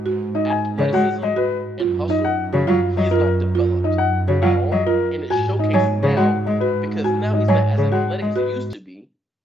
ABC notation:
X:1
M:3/4
L:1/16
Q:1/4=103
K:G#dor
V:1 name="Grand piano"
z2 d g z c f z d B z2 | z2 d f z c e z d A z2 | z2 d f z c e z d A z2 | g z d g z c f z d B z2 |
g z d g z c f z d B z2 |]
V:2 name="Marimba"
F z D z2 G F z2 F z2 | E z D z2 F E z2 E z2 | E z D z2 F E z2 E z2 | F z D c z G F z2 F z2 |
F z D c z G F z2 F z2 |]
V:3 name="Cello" clef=bass
z4 z C, G, z G, z3 | z4 z C, F, z F, z3 | z4 z C, F, z F, z3 | z3 F, z C, G, z G, z3 |
z3 F, z C, G, z G, z3 |]
V:4 name="Double bass section" clef=bass
G,,12 | F,,12- | F,,12 | G,,12- |
G,,12 |]